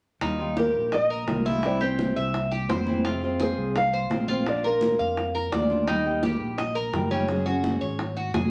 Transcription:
0.21 D#2 D#3 G3 D#4 F4, high bongo, high conga
0.39 G3 D#4 F4, high conga
0.57 G4 A#4, high bongo, high conga
0.75 A#1
0.92 D#5, muted nylon-string guitar stroke, high bongo, high conga
1.10 A#4, high conga
1.28 C2 D#3 G3 D#4 F4, high bongo, low bongo, high conga
1.45 G3 D#4 E4 F4, high conga
1.63 C3 E3 G3 C4 E4 D5, high bongo, high conga
1.81 E3 G3 C4 E4 G4 C5, high bongo, high conga
1.99 high bongo, high conga
2.16 C2 E5, high conga
2.34 muted nylon-string guitar stroke, high bongo, high conga
2.51 G4, high bongo, high conga
2.69 F2 E3 G3 C4 E4 C5, high bongo, low bongo, high conga
2.87 E3 G3 C4 E4, high bongo, high conga
3.05 C3 F3 G#3 C4 F4, high bongo
3.22 F3 G#3 C4 F4, high conga
3.40 G#4 C5, high bongo, high conga
3.57 C2
3.75 F5, muted nylon-string guitar stroke, high bongo, high conga
3.92 C5, high conga
4.10 A#1 F3 G#3 C4 F4, high bongo, low bongo, high conga
4.28 F3 G#3 C4 F4, high conga
4.46 F3 A#3 D4 F4 D5, high bongo, high conga
4.63 A#3 D4 F4 A#4, high bongo, high conga
4.81 high bongo, high conga
4.99 F2 F5, high conga
5.17 muted nylon-string guitar stroke, high bongo, high conga
5.35 A#4, high bongo, high conga
5.52 D#2 F3 A#3 D4 F4 D5, high bongo, low bongo, high conga
5.70 A#3 D4 F4, high bongo, high conga
5.88 D#3 G3 A#3 D#4 G4, high bongo, high conga
6.05 G3 A#3 D#4 G4, high conga
6.23 G4, high bongo, high conga
6.40 A#1
6.58 D#5, muted nylon-string guitar stroke, high bongo, high conga
6.75 A#4, high conga
6.93 F#1 G3 A#3 D#4 G4, high bongo, low bongo, high conga
7.11 G3 A#3 C#4 D#4 G4, high conga
7.29 F#3 G#3 C#4 G#4, high bongo, high conga
7.46 G#3 C#4 F#4 G#4, high bongo, high conga
7.64 high bongo, high conga
7.81 G#1 C#5, high conga
7.99 muted nylon-string guitar stroke, high bongo, high conga
8.17 F#4, high bongo, high conga
8.34 F1 F#3 G#3 C#4 G#4, high bongo, low bongo, high conga

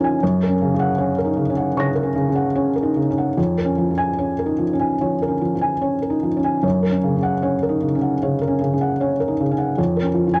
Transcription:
Already playing: F3 D#4 A#4 C#5 G#5
0.00 C#4
0.04 G#5
0.23 F#2 C#5
0.43 A#4
0.48 C#4
0.61 C#3
0.74 C#3
0.79 F#5
0.98 C#4 C#5
1.18 A#4
1.25 D#4
1.37 C#3
1.50 C#4
1.57 F#5
1.76 C#3 C#5 C#6 A#6
1.95 A#4
2.03 C#4
2.15 C#3
2.29 C#3
2.35 F#5
2.55 C#4 C#5
2.76 A#4
2.83 D#4
2.96 C#3
3.10 C#4
3.18 F#5
3.37 F2 C#5
3.58 A#4
3.65 C#4
3.78 F3
3.91 F3
3.98 G#5
4.18 C#4 C#5
4.39 A#4
4.46 D#4
4.59 F3
4.73 C#4
4.80 G#5
5.01 F3 C#5
5.22 A#4
5.28 C#4
5.41 F3
5.55 F3
5.61 G#5
5.82 C#4 C#5
6.02 A#4
6.10 D#4
6.23 F3
6.37 C#4
6.44 G#5
6.63 F#2 C#5
6.83 A#4
6.91 C#4
7.04 C#3
7.17 C#3
7.23 F#5
7.42 C#4 C#5
7.63 A#4
7.69 D#4
7.82 C#3
7.95 C#4
8.02 F#5
8.22 C#3 C#5
8.41 A#4
8.47 C#4
8.61 C#3
8.73 C#3
8.81 F#5
9.00 C#4 C#5
9.20 A#4
9.28 D#4
9.40 C#3
9.51 C#4
9.58 F#5
9.78 F2 C#5
9.96 A#4
10.02 C#4
10.15 F3
10.27 F3
10.34 G#5

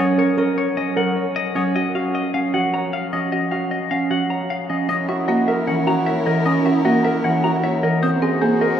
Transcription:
0.00 F#3 C#4 C#5
0.18 A#4 C#5
0.37 C#4 A#4 D#5
0.58 C#5
0.77 C#4 D#5
0.96 F#3 A#4 F#5
1.16 C#5
1.36 D#5
1.55 F#3 C#4 C#5 D#6
1.75 F#4 D#5
1.95 C#4 F#4 F5
2.15 D#5
2.34 C#4 F5 F#5
2.54 F3 F#4 F#5
2.73 C#5 A#5
2.93 F5
3.12 F3 C#4 D#5 D#6
3.32 F#4 D#5
3.51 C#4 F#4 F5
3.71 D#5
3.91 C#4 F5 F#5
4.10 F3 F#4 F#5
4.30 C#5 A#5
4.50 F5
4.69 F3 C#4 D#5 D#6
4.89 C#4 E4 A#4 D#5 D#6
5.09 C#4 F#4 E5
5.28 A#3 F#4 D#5
5.48 A#4 E5
5.67 E3 C#4 F#5
5.87 F#4 A#5
6.06 C#5 E5
6.26 E3 A#4 D#5
6.46 C#4 D#5 D#6
6.65 C#4 F#4 E5
6.85 A#3 F#4 D#5
7.04 A#4 E5
7.24 E3 C#4 F#5
7.44 F#4 A#5
7.64 C#5 E5
7.83 E3 A#4 D#5
8.02 C4 F#4 C5 D#6
8.22 C4 G#4 D#5
8.41 A#3 G#4 C5
8.61 A#4 D#5

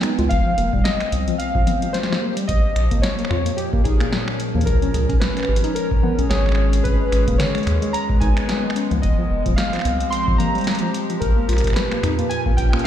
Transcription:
Already playing: D#3 G#3 B3 G#4 B4
0.03 D#4, finger snap, closed hi-hat
0.19 C#2 G#3, closed hi-hat, low conga
0.29 F1 F3 F5, kick, closed hi-hat, low conga
0.43 F3 C4
0.58 F1 A#3, closed hi-hat
0.73 D#1 G3, kick
0.84 D#5, snare, closed hi-hat
1.00 finger snap, closed hi-hat
1.12 C2, closed hi-hat
1.28 F3 G4 C5, closed hi-hat
1.38 F5, closed hi-hat
1.55 F3, kick
1.67 B3, closed hi-hat, low conga
1.82 F3, closed hi-hat
1.93 C5, snare, closed hi-hat
2.03 snare
2.09 F3, snare
2.21 A#3
2.37 G3, closed hi-hat
2.47 A#1 D#5, kick, closed hi-hat
2.76 A#1, finger snap, closed hi-hat
2.91 G#1 A#3, kick, closed hi-hat
3.00 A#2 C#5, snare, closed hi-hat
3.17 A#3 C#4, closed hi-hat
3.25 finger snap
3.29 F2 F4 C#5, finger snap
3.46 A#3 A#4 C#5, closed hi-hat
3.56 G4, closed hi-hat
3.73 A#3, kick
3.84 A#1 D#4 G#4, kick, closed hi-hat
4.00 A#3, finger snap, closed hi-hat
4.12 snare
4.28 finger snap
4.40 closed hi-hat
4.55 D#2 A#3, low conga
4.58 closed hi-hat, low conga
4.61 low conga
4.64 C#2 A#4, kick, closed hi-hat, low conga
4.67 low conga
4.71 low conga
4.79 C#4, closed hi-hat, low conga
4.94 C#2 G#4, closed hi-hat
5.08 B1 G#3 C#4, kick, closed hi-hat
5.20 B4, snare, closed hi-hat
5.37 C#4, finger snap, closed hi-hat
5.39 finger snap
5.43 finger snap
5.45 G4, finger snap
5.49 G#1
5.56 closed hi-hat
5.64 D#4 G#4, closed hi-hat
5.75 A#4, closed hi-hat
5.91 kick
6.03 B3, low conga
6.18 B1 C#4, closed hi-hat
6.29 G#1 G#4 C#5, snare, closed hi-hat
6.46 finger snap
6.49 finger snap
6.52 finger snap
6.55 C#5, finger snap
6.73 closed hi-hat
6.84 G#1 D#3 B4, kick, closed hi-hat
7.00 G#3
7.12 G#1 C#4, finger snap, closed hi-hat
7.28 D#1 A#3, kick, closed hi-hat
7.38 C#5, snare, closed hi-hat
7.55 G#3, finger snap, closed hi-hat
7.58 closed hi-hat
7.63 D#2, closed hi-hat
7.67 finger snap, closed hi-hat
7.82 G#3 B3 B4, closed hi-hat
7.93 A#5, closed hi-hat
8.09 G#3, kick
8.20 G#1 D#4 G#5, kick, closed hi-hat
8.37 finger snap, closed hi-hat
8.49 snare, closed hi-hat
8.64 G#3
8.70 finger snap
8.76 C#4, closed hi-hat
8.91 C#2 A#3, closed hi-hat, low conga
9.02 F1 F3 D#5, kick, closed hi-hat, low conga
9.19 F3
9.31 F1
9.44 D#1 F3 G4, kick, closed hi-hat
9.52 C4
9.56 F5, snare, closed hi-hat
9.73 F3, finger snap, closed hi-hat
9.75 finger snap
9.79 finger snap
9.81 C2 B3 C5, finger snap, closed hi-hat
10.00 closed hi-hat
10.10 C6, closed hi-hat
10.28 F3, kick
10.38 A#3 A#5, closed hi-hat, low conga
10.55 G3, closed hi-hat
10.58 closed hi-hat
10.61 closed hi-hat
10.64 snare, closed hi-hat
10.67 closed hi-hat
10.71 closed hi-hat
10.75 closed hi-hat
10.79 F3, closed hi-hat
10.94 closed hi-hat
11.10 F3, closed hi-hat
11.20 A#1 A#4, kick, closed hi-hat
11.32 A#2
11.37 A#3
11.49 A#1 F4, finger snap, closed hi-hat
11.53 finger snap
11.57 finger snap, closed hi-hat
11.60 G#1, finger snap, kick, closed hi-hat
11.67 finger snap, closed hi-hat
11.70 finger snap
11.73 B4, finger snap, snare, closed hi-hat
11.91 A#3, finger snap, closed hi-hat
12.03 F2 D#4, finger snap, closed hi-hat
12.11 C#4
12.19 A#3 A#4 C#5, closed hi-hat
12.29 G#5, closed hi-hat
12.46 A#3, kick
12.57 A#1 G5, kick, closed hi-hat
12.73 A#3, finger snap
12.79 closed hi-hat

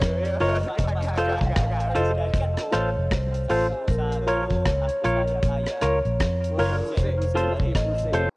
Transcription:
Already playing: C#5
0.02 F2, kick, cross-stick, closed hi-hat
0.25 closed hi-hat
0.40 F#1 F4 A#4 C#5 D#5, open hi-hat
0.63 closed hi-hat
0.79 F1, kick, closed hi-hat
1.03 closed hi-hat
1.18 F4 A4 C5 F5, closed hi-hat
1.41 C2, kick
1.56 A1 F5, kick, cross-stick, closed hi-hat
1.80 closed hi-hat
1.95 F1 F4 A4 C5 D#5, closed hi-hat
2.19 A4 C5
2.34 F1, kick, closed hi-hat
2.57 cross-stick, closed hi-hat
2.72 A1 F4 A4 C5 C#5, cross-stick, closed hi-hat
2.97 F1
3.11 C2 C5, kick, cross-stick, closed hi-hat
3.34 closed hi-hat
3.50 A1 F4 A4 C5, open hi-hat
3.72 closed hi-hat
3.88 A#1 A#4, kick, closed hi-hat
4.12 closed hi-hat
4.26 F4 A#4 C#5, closed hi-hat
4.50 F2, kick, closed hi-hat
4.65 C#2 C#5, kick, cross-stick, closed hi-hat
4.89 closed hi-hat
5.03 A#1 F4 A#4 C#5, closed hi-hat
5.27 A#4 C#5, closed hi-hat
5.42 A#1, kick, closed hi-hat
5.66 cross-stick, closed hi-hat
5.81 C#2 F4 A#4 C#5, cross-stick, closed hi-hat
6.05 A#1, closed hi-hat
6.20 F2, kick, cross-stick, closed hi-hat
6.44 closed hi-hat
6.58 F#1 F4 A#4 C#5, open hi-hat
6.90 C#5
6.97 F1 C5, kick, closed hi-hat
7.21 F2 C3, closed hi-hat
7.35 A3 C4 F4 A4 C5 C#5, closed hi-hat
7.60 C2, kick
7.75 A1 D#5, kick, cross-stick, closed hi-hat
7.98 F2 C3, closed hi-hat
8.12 F1 A3 C4 F4 A4 C5 C#5, closed hi-hat

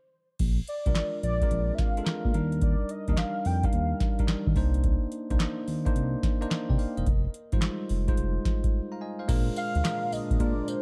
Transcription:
0.39 A#1, kick, closed hi-hat, crash
0.68 D5, closed hi-hat
0.86 C2 G#3 D4 F4 A#4, kick, closed hi-hat
0.95 snare, clap, closed hi-hat
1.23 A#1 D5, closed hi-hat
1.42 G#3 C4 F4 A#4, kick, closed hi-hat
1.49 A#1 D4, closed hi-hat
1.75 E5, kick, snare
1.79 F5, closed hi-hat
1.97 G#3 D4 F4 A4, closed hi-hat
2.05 A#4, snare, clap, closed hi-hat
2.25 A#2, kick
2.34 D#2 G3 D4 D#4 A#4, closed hi-hat
2.52 closed hi-hat
2.62 D5, kick, closed hi-hat
2.89 D#5, closed hi-hat
3.08 D#2 G3 D4 D#4 A#4, kick, closed hi-hat
3.17 F5, snare, clap, closed hi-hat
3.45 F2 G5, open hi-hat
3.63 G3 D4 D#4 A#4 F5, kick, closed hi-hat
3.73 D#2, closed hi-hat
4.00 kick, snare, closed hi-hat
4.19 G3 D4 D#4 A#4, kick, closed hi-hat
4.28 snare, clap, closed hi-hat
4.47 D#3, kick
4.56 C2 A#3 D4 D#4 C5, kick, open hi-hat
4.74 closed hi-hat
4.84 kick, closed hi-hat
5.12 closed hi-hat
5.30 C2 A#3 D4 D#4 C5, kick, closed hi-hat
5.40 snare, clap, closed hi-hat
5.68 D#2, open hi-hat
5.85 A#3 D4 D#4 C5, kick, closed hi-hat
5.96 C2, closed hi-hat
6.23 kick, snare, closed hi-hat
6.41 A#3 D4 D#4 C5, closed hi-hat
6.51 snare, clap, closed hi-hat
6.69 C3 D5 G5, kick
6.79 C5 F5, open hi-hat
6.97 E1 A#4 D#5, closed hi-hat
7.06 F1, kick, closed hi-hat
7.34 closed hi-hat
7.52 G#1 G3 D#4 F4 C5, kick, closed hi-hat
7.59 G#3, snare, clap, closed hi-hat
7.89 F1, open hi-hat
8.08 G#3 D#4 F4 C5, kick, closed hi-hat
8.17 F1, closed hi-hat
8.45 kick, snare, closed hi-hat
8.64 kick, closed hi-hat
8.92 F5 A#5
9.01 D#5 G#5
9.19 C5 F5
9.28 A#1 A#2 G#3 D4 F4 A#4, kick, closed hi-hat, crash, tambourine
9.56 F5, closed hi-hat, tambourine
9.75 D2, closed hi-hat
9.84 G#3 D4 F4 A#4, snare, clap, closed hi-hat, tambourine
10.12 A#1 D#5, open hi-hat, tambourine
10.31 A#1, kick, closed hi-hat
10.39 A#2 G#3 D4 F4 A#4 D5, kick, closed hi-hat
10.68 A#2 C5, closed hi-hat, tambourine

